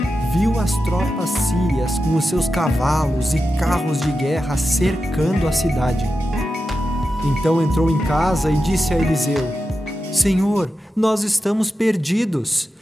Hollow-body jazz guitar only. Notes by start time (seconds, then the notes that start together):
0.00 B3 C#4
0.05 E4 G#4
1.00 B3 C#4
1.05 G#3 E4
2.67 A#3 C#4
2.71 D#4 F#4
3.66 A#3 C#4
3.71 D#4 F#4
4.86 A#3 C#4 D#4
4.90 F#4
5.33 G#3 B3
5.38 D#3 F#4
6.33 G#3 B3
6.38 D#4 F#4
8.00 G#3 B3
8.05 D#4 F#4
8.99 G#3 B3
9.05 D#4 F#4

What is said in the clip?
viu as tropas sírias com os seus cavalos e carros de guerra cercando a cidade. Então entrou em casa e disse a Eliseu: Senhor, nós estamos perdidos.